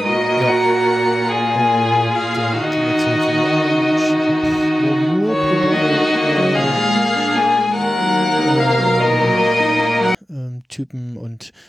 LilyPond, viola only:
\new Staff \with { instrumentName = "Viola" } { \time 6/8 \key ees \minor \tempo 4. = 48 ges'4. f'4. | ees'2~ ees'8. r16 | ees16 ges16 bes16 ees'16 bes16 ges16 f16 aes16 bes16 d'16 bes16 aes16 | ees16 ges16 bes16 ees'16 bes16 ges16 ees16 ges16 bes16 ees'16 bes16 ges16 | }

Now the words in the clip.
Ja. Und äh, Kim erzählt so, ja, Mensch, ich habe morgen nur pro bono äh, äh, ähm, Typen und